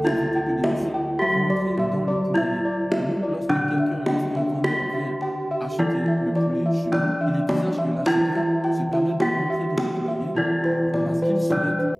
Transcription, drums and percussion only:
0, 0, Header, 1, 2, 480
1, 0, Start_track
1, 0, Tempo, 1143293
1, 1469, Time_signature, 4, 2, 24, 8
1, 5017, End_track
2, 0, Start_track
2, 0, Title_t, "Kendang"
2, 28, Note_on_c, 9, 62, 22
2, 28, Note_on_c, 9, 63, 51
2, 70, Note_off_c, 9, 62, 0
2, 70, Note_off_c, 9, 63, 0
2, 267, Note_on_c, 9, 62, 21
2, 267, Note_on_c, 9, 63, 60
2, 309, Note_off_c, 9, 62, 0
2, 309, Note_off_c, 9, 63, 0
2, 630, Note_on_c, 9, 62, 19
2, 672, Note_off_c, 9, 62, 0
2, 745, Note_on_c, 9, 62, 22
2, 745, Note_on_c, 9, 64, 59
2, 787, Note_off_c, 9, 62, 0
2, 787, Note_off_c, 9, 64, 0
2, 988, Note_on_c, 9, 62, 20
2, 988, Note_on_c, 9, 64, 52
2, 1030, Note_off_c, 9, 62, 0
2, 1030, Note_off_c, 9, 64, 0
2, 1225, Note_on_c, 9, 63, 50
2, 1267, Note_off_c, 9, 63, 0
2, 1467, Note_on_c, 9, 64, 67
2, 1509, Note_off_c, 9, 64, 0
2, 1588, Note_on_c, 9, 62, 18
2, 1630, Note_off_c, 9, 62, 0
2, 1706, Note_on_c, 9, 62, 20
2, 1706, Note_on_c, 9, 63, 49
2, 1748, Note_off_c, 9, 62, 0
2, 1748, Note_off_c, 9, 63, 0
2, 1827, Note_on_c, 9, 62, 22
2, 1869, Note_off_c, 9, 62, 0
2, 1949, Note_on_c, 9, 62, 20
2, 1949, Note_on_c, 9, 63, 57
2, 1991, Note_off_c, 9, 62, 0
2, 1991, Note_off_c, 9, 63, 0
2, 2187, Note_on_c, 9, 62, 23
2, 2229, Note_off_c, 9, 62, 0
2, 2544, Note_on_c, 9, 62, 19
2, 2586, Note_off_c, 9, 62, 0
2, 2667, Note_on_c, 9, 62, 21
2, 2709, Note_off_c, 9, 62, 0
2, 2908, Note_on_c, 9, 62, 25
2, 2908, Note_on_c, 9, 64, 57
2, 2950, Note_off_c, 9, 62, 0
2, 2950, Note_off_c, 9, 64, 0
2, 3144, Note_on_c, 9, 63, 58
2, 3186, Note_off_c, 9, 63, 0
2, 3265, Note_on_c, 9, 62, 21
2, 3307, Note_off_c, 9, 62, 0
2, 3384, Note_on_c, 9, 64, 74
2, 3426, Note_off_c, 9, 64, 0
2, 3508, Note_on_c, 9, 62, 22
2, 3549, Note_off_c, 9, 62, 0
2, 3627, Note_on_c, 9, 62, 24
2, 3669, Note_off_c, 9, 62, 0
2, 3748, Note_on_c, 9, 62, 24
2, 3790, Note_off_c, 9, 62, 0
2, 3863, Note_on_c, 9, 62, 20
2, 3863, Note_on_c, 9, 63, 55
2, 3905, Note_off_c, 9, 62, 0
2, 3905, Note_off_c, 9, 63, 0
2, 4104, Note_on_c, 9, 62, 23
2, 4104, Note_on_c, 9, 63, 58
2, 4146, Note_off_c, 9, 62, 0
2, 4146, Note_off_c, 9, 63, 0
2, 4467, Note_on_c, 9, 62, 20
2, 4509, Note_off_c, 9, 62, 0
2, 4592, Note_on_c, 9, 62, 19
2, 4592, Note_on_c, 9, 64, 57
2, 4634, Note_off_c, 9, 62, 0
2, 4634, Note_off_c, 9, 64, 0
2, 4830, Note_on_c, 9, 62, 21
2, 4830, Note_on_c, 9, 64, 57
2, 4872, Note_off_c, 9, 62, 0
2, 4872, Note_off_c, 9, 64, 0
2, 5017, End_track
0, 0, End_of_file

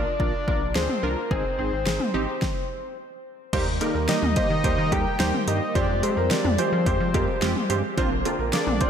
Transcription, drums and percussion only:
0, 0, Header, 1, 2, 480
1, 0, Start_track
1, 0, Tempo, 555556
1, 1131, Time_signature, 4, 2, 24, 8
1, 7684, End_track
2, 0, Start_track
2, 0, Title_t, "Drums"
2, 171, Note_on_c, 9, 36, 93
2, 257, Note_off_c, 9, 36, 0
2, 413, Note_on_c, 9, 36, 90
2, 499, Note_off_c, 9, 36, 0
2, 651, Note_on_c, 9, 38, 107
2, 738, Note_off_c, 9, 38, 0
2, 773, Note_on_c, 9, 47, 70
2, 859, Note_off_c, 9, 47, 0
2, 1131, Note_on_c, 9, 36, 105
2, 1217, Note_off_c, 9, 36, 0
2, 1611, Note_on_c, 9, 38, 101
2, 1697, Note_off_c, 9, 38, 0
2, 1729, Note_on_c, 9, 47, 82
2, 1815, Note_off_c, 9, 47, 0
2, 2091, Note_on_c, 9, 36, 103
2, 2091, Note_on_c, 9, 38, 91
2, 2177, Note_off_c, 9, 36, 0
2, 2178, Note_off_c, 9, 38, 0
2, 3051, Note_on_c, 9, 36, 112
2, 3051, Note_on_c, 9, 42, 74
2, 3051, Note_on_c, 9, 49, 102
2, 3137, Note_off_c, 9, 36, 0
2, 3137, Note_off_c, 9, 49, 0
2, 3138, Note_off_c, 9, 42, 0
2, 3292, Note_on_c, 9, 42, 84
2, 3292, Note_on_c, 9, 56, 71
2, 3378, Note_off_c, 9, 42, 0
2, 3378, Note_off_c, 9, 56, 0
2, 3531, Note_on_c, 9, 38, 110
2, 3531, Note_on_c, 9, 42, 76
2, 3617, Note_off_c, 9, 38, 0
2, 3618, Note_off_c, 9, 42, 0
2, 3648, Note_on_c, 9, 47, 87
2, 3734, Note_off_c, 9, 47, 0
2, 3768, Note_on_c, 9, 42, 78
2, 3771, Note_on_c, 9, 36, 104
2, 3855, Note_off_c, 9, 42, 0
2, 3858, Note_off_c, 9, 36, 0
2, 4010, Note_on_c, 9, 36, 98
2, 4011, Note_on_c, 9, 42, 74
2, 4097, Note_off_c, 9, 36, 0
2, 4098, Note_off_c, 9, 42, 0
2, 4252, Note_on_c, 9, 42, 65
2, 4252, Note_on_c, 9, 56, 71
2, 4253, Note_on_c, 9, 36, 97
2, 4338, Note_off_c, 9, 56, 0
2, 4339, Note_off_c, 9, 36, 0
2, 4339, Note_off_c, 9, 42, 0
2, 4491, Note_on_c, 9, 38, 110
2, 4492, Note_on_c, 9, 42, 82
2, 4577, Note_off_c, 9, 38, 0
2, 4579, Note_off_c, 9, 42, 0
2, 4612, Note_on_c, 9, 47, 75
2, 4699, Note_off_c, 9, 47, 0
2, 4731, Note_on_c, 9, 42, 89
2, 4818, Note_off_c, 9, 42, 0
2, 4971, Note_on_c, 9, 36, 110
2, 4971, Note_on_c, 9, 42, 72
2, 5057, Note_off_c, 9, 36, 0
2, 5058, Note_off_c, 9, 42, 0
2, 5212, Note_on_c, 9, 42, 81
2, 5212, Note_on_c, 9, 56, 71
2, 5298, Note_off_c, 9, 42, 0
2, 5298, Note_off_c, 9, 56, 0
2, 5451, Note_on_c, 9, 38, 111
2, 5451, Note_on_c, 9, 42, 75
2, 5537, Note_off_c, 9, 38, 0
2, 5537, Note_off_c, 9, 42, 0
2, 5568, Note_on_c, 9, 47, 90
2, 5655, Note_off_c, 9, 47, 0
2, 5689, Note_on_c, 9, 42, 77
2, 5775, Note_off_c, 9, 42, 0
2, 5931, Note_on_c, 9, 36, 99
2, 5931, Note_on_c, 9, 42, 73
2, 6017, Note_off_c, 9, 36, 0
2, 6018, Note_off_c, 9, 42, 0
2, 6171, Note_on_c, 9, 56, 70
2, 6172, Note_on_c, 9, 42, 66
2, 6173, Note_on_c, 9, 36, 96
2, 6258, Note_off_c, 9, 56, 0
2, 6259, Note_off_c, 9, 36, 0
2, 6259, Note_off_c, 9, 42, 0
2, 6411, Note_on_c, 9, 38, 110
2, 6412, Note_on_c, 9, 42, 83
2, 6498, Note_off_c, 9, 38, 0
2, 6499, Note_off_c, 9, 42, 0
2, 6532, Note_on_c, 9, 47, 78
2, 6619, Note_off_c, 9, 47, 0
2, 6651, Note_on_c, 9, 42, 95
2, 6738, Note_off_c, 9, 42, 0
2, 6891, Note_on_c, 9, 36, 111
2, 6891, Note_on_c, 9, 42, 74
2, 6977, Note_off_c, 9, 36, 0
2, 6978, Note_off_c, 9, 42, 0
2, 7132, Note_on_c, 9, 42, 84
2, 7132, Note_on_c, 9, 56, 73
2, 7218, Note_off_c, 9, 42, 0
2, 7218, Note_off_c, 9, 56, 0
2, 7371, Note_on_c, 9, 38, 111
2, 7371, Note_on_c, 9, 42, 77
2, 7457, Note_off_c, 9, 38, 0
2, 7458, Note_off_c, 9, 42, 0
2, 7488, Note_on_c, 9, 47, 89
2, 7575, Note_off_c, 9, 47, 0
2, 7609, Note_on_c, 9, 42, 77
2, 7611, Note_on_c, 9, 36, 102
2, 7684, Note_off_c, 9, 36, 0
2, 7684, Note_off_c, 9, 42, 0
2, 7684, End_track
0, 0, End_of_file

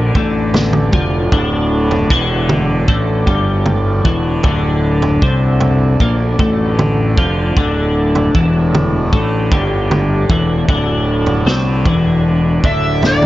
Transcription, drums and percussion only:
0, 0, Header, 1, 2, 480
1, 0, Start_track
1, 0, Tempo, 780234
1, 817, Time_signature, 4, 2, 24, 8
1, 8155, End_track
2, 0, Start_track
2, 0, Title_t, "Drums"
2, 93, Note_on_c, 9, 36, 98
2, 94, Note_on_c, 9, 43, 80
2, 155, Note_off_c, 9, 36, 0
2, 155, Note_off_c, 9, 43, 0
2, 332, Note_on_c, 9, 43, 81
2, 332, Note_on_c, 9, 47, 65
2, 340, Note_on_c, 9, 38, 74
2, 394, Note_off_c, 9, 43, 0
2, 394, Note_off_c, 9, 47, 0
2, 401, Note_off_c, 9, 38, 0
2, 449, Note_on_c, 9, 47, 74
2, 510, Note_off_c, 9, 47, 0
2, 569, Note_on_c, 9, 47, 71
2, 573, Note_on_c, 9, 36, 101
2, 630, Note_off_c, 9, 47, 0
2, 634, Note_off_c, 9, 36, 0
2, 813, Note_on_c, 9, 36, 97
2, 813, Note_on_c, 9, 43, 83
2, 874, Note_off_c, 9, 43, 0
2, 875, Note_off_c, 9, 36, 0
2, 1175, Note_on_c, 9, 43, 80
2, 1237, Note_off_c, 9, 43, 0
2, 1294, Note_on_c, 9, 36, 97
2, 1356, Note_off_c, 9, 36, 0
2, 1533, Note_on_c, 9, 43, 83
2, 1533, Note_on_c, 9, 47, 82
2, 1595, Note_off_c, 9, 43, 0
2, 1595, Note_off_c, 9, 47, 0
2, 1773, Note_on_c, 9, 36, 100
2, 1835, Note_off_c, 9, 36, 0
2, 2013, Note_on_c, 9, 36, 104
2, 2013, Note_on_c, 9, 43, 83
2, 2074, Note_off_c, 9, 36, 0
2, 2075, Note_off_c, 9, 43, 0
2, 2250, Note_on_c, 9, 43, 70
2, 2250, Note_on_c, 9, 47, 74
2, 2311, Note_off_c, 9, 43, 0
2, 2311, Note_off_c, 9, 47, 0
2, 2492, Note_on_c, 9, 36, 100
2, 2554, Note_off_c, 9, 36, 0
2, 2728, Note_on_c, 9, 43, 82
2, 2732, Note_on_c, 9, 36, 99
2, 2789, Note_off_c, 9, 43, 0
2, 2793, Note_off_c, 9, 36, 0
2, 3090, Note_on_c, 9, 43, 84
2, 3152, Note_off_c, 9, 43, 0
2, 3212, Note_on_c, 9, 36, 91
2, 3274, Note_off_c, 9, 36, 0
2, 3448, Note_on_c, 9, 43, 89
2, 3510, Note_off_c, 9, 43, 0
2, 3692, Note_on_c, 9, 36, 108
2, 3754, Note_off_c, 9, 36, 0
2, 3932, Note_on_c, 9, 36, 100
2, 3932, Note_on_c, 9, 43, 83
2, 3994, Note_off_c, 9, 36, 0
2, 3994, Note_off_c, 9, 43, 0
2, 4176, Note_on_c, 9, 43, 76
2, 4176, Note_on_c, 9, 47, 71
2, 4237, Note_off_c, 9, 43, 0
2, 4237, Note_off_c, 9, 47, 0
2, 4414, Note_on_c, 9, 36, 96
2, 4476, Note_off_c, 9, 36, 0
2, 4655, Note_on_c, 9, 36, 100
2, 4655, Note_on_c, 9, 43, 79
2, 4716, Note_off_c, 9, 36, 0
2, 4717, Note_off_c, 9, 43, 0
2, 5015, Note_on_c, 9, 43, 74
2, 5077, Note_off_c, 9, 43, 0
2, 5136, Note_on_c, 9, 36, 90
2, 5197, Note_off_c, 9, 36, 0
2, 5381, Note_on_c, 9, 43, 82
2, 5381, Note_on_c, 9, 47, 86
2, 5442, Note_off_c, 9, 43, 0
2, 5442, Note_off_c, 9, 47, 0
2, 5615, Note_on_c, 9, 36, 102
2, 5677, Note_off_c, 9, 36, 0
2, 5855, Note_on_c, 9, 36, 104
2, 5858, Note_on_c, 9, 43, 82
2, 5916, Note_off_c, 9, 36, 0
2, 5919, Note_off_c, 9, 43, 0
2, 6098, Note_on_c, 9, 43, 75
2, 6098, Note_on_c, 9, 47, 75
2, 6160, Note_off_c, 9, 43, 0
2, 6160, Note_off_c, 9, 47, 0
2, 6334, Note_on_c, 9, 36, 104
2, 6396, Note_off_c, 9, 36, 0
2, 6574, Note_on_c, 9, 36, 107
2, 6575, Note_on_c, 9, 43, 79
2, 6635, Note_off_c, 9, 36, 0
2, 6636, Note_off_c, 9, 43, 0
2, 6930, Note_on_c, 9, 43, 79
2, 6991, Note_off_c, 9, 43, 0
2, 7059, Note_on_c, 9, 38, 75
2, 7120, Note_off_c, 9, 38, 0
2, 7293, Note_on_c, 9, 36, 105
2, 7294, Note_on_c, 9, 43, 85
2, 7355, Note_off_c, 9, 36, 0
2, 7356, Note_off_c, 9, 43, 0
2, 7775, Note_on_c, 9, 36, 98
2, 7777, Note_on_c, 9, 43, 78
2, 7836, Note_off_c, 9, 36, 0
2, 7838, Note_off_c, 9, 43, 0
2, 8013, Note_on_c, 9, 43, 71
2, 8013, Note_on_c, 9, 47, 70
2, 8021, Note_on_c, 9, 38, 69
2, 8075, Note_off_c, 9, 43, 0
2, 8075, Note_off_c, 9, 47, 0
2, 8082, Note_off_c, 9, 38, 0
2, 8135, Note_on_c, 9, 47, 75
2, 8155, Note_off_c, 9, 47, 0
2, 8155, End_track
0, 0, End_of_file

